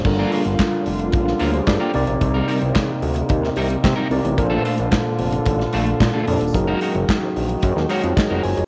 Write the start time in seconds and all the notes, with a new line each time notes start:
0.05 G1 D3 G3 A#3 D4 F4 A4 A#4, muted clean electric guitar stroke, kick, crash
0.19 A#3 D4 F4 A#4
0.32 A#3 D4 F4 A#4, open hi-hat
0.45 G1, muted clean electric guitar stroke, closed hi-hat
0.58 muted clean electric guitar stroke, kick, snare, clap, closed hi-hat
0.72 muted clean electric guitar stroke
0.86 F1, open hi-hat
0.99 muted clean electric guitar stroke, closed hi-hat
1.12 A#1, muted clean electric guitar stroke, kick, closed hi-hat
1.26 muted clean electric guitar stroke, snare
1.39 D2 A#3 D4 F4 A#4, open hi-hat
1.53 G4 C5, muted clean electric guitar stroke, closed hi-hat
1.67 G2 A4 D5, muted clean electric guitar stroke, kick, snare, clap, closed hi-hat
1.80 A#3 D4 F4 A#4 D5 G5
1.93 C2 C3 C4 D#4 A#4 D5, muted clean electric guitar stroke, open hi-hat
2.07 A#1, muted clean electric guitar stroke, closed hi-hat
2.21 C2, muted clean electric guitar stroke, kick, closed hi-hat
2.34 G3 C4 D#4 A#4
2.48 G3 C4 D#4 A#4, open hi-hat
2.61 C2, muted clean electric guitar stroke, closed hi-hat
2.75 kick, snare, clap, closed hi-hat
2.89 muted clean electric guitar stroke
3.02 D2, open hi-hat
3.15 muted clean electric guitar stroke, closed hi-hat
3.29 D#2, muted clean electric guitar stroke, kick, closed hi-hat
3.43 muted clean electric guitar stroke, snare
3.56 C2 G3 C4 D#4 A#4, open hi-hat
3.70 muted clean electric guitar stroke, closed hi-hat
3.83 C3, muted clean electric guitar stroke, kick, snare, clap, closed hi-hat
3.96 G3 C4 D#4 A#4
4.10 C2 C3 C4 D#4 A#4 D5, open hi-hat
4.24 A1, muted clean electric guitar stroke, closed hi-hat
4.37 A#1 A#2 D3 A#3 D4 F4 A4 A#4, muted clean electric guitar stroke, kick, closed hi-hat
4.45 C5
4.50 A3 D4 F4 A4
4.64 A3 D4 F4 A4, open hi-hat
4.78 A#1, muted clean electric guitar stroke, closed hi-hat
4.91 muted clean electric guitar stroke, kick, snare, clap, closed hi-hat
5.04 muted clean electric guitar stroke
5.19 F1, open hi-hat
5.32 muted clean electric guitar stroke, closed hi-hat
5.46 A1, muted clean electric guitar stroke, kick, closed hi-hat
5.59 muted clean electric guitar stroke, snare
5.73 A#1 A3 D4 F4 A4, open hi-hat
5.87 muted clean electric guitar stroke, closed hi-hat
6.00 A#2, muted clean electric guitar stroke, kick, snare, clap, closed hi-hat
6.14 A3 D4 F4 A4
6.27 F2 A#2 A#3 D4 A4 D5, muted clean electric guitar stroke, open hi-hat
6.41 D#1, muted clean electric guitar stroke, closed hi-hat
6.54 F#1 D#3 F#3 G#3 C#4 D#4 F#4 G#4 A#4, muted clean electric guitar stroke, kick, closed hi-hat
6.67 G#3 D#4 F#4 A#4
6.81 G#3 D#4 F#4 A#4, open hi-hat
6.94 F#1, muted clean electric guitar stroke, closed hi-hat
7.09 muted clean electric guitar stroke, kick, snare, clap, closed hi-hat
7.22 muted clean electric guitar stroke
7.36 A#1, open hi-hat
7.49 muted clean electric guitar stroke, closed hi-hat
7.62 F#2, muted clean electric guitar stroke, kick, closed hi-hat
7.76 D#2, muted clean electric guitar stroke, snare
7.89 G#3 D#4 F#4 A#4 C#5, open hi-hat
8.03 F2, muted clean electric guitar stroke, closed hi-hat
8.16 D#4 G#4 D#5, muted clean electric guitar stroke, kick, snare, clap, closed hi-hat
8.29 F1 G#3 D#4 F4 F#4 A#4
8.43 F#1 F#4 C5 G#5, open hi-hat
8.57 F1 G#4 C#5, muted clean electric guitar stroke, closed hi-hat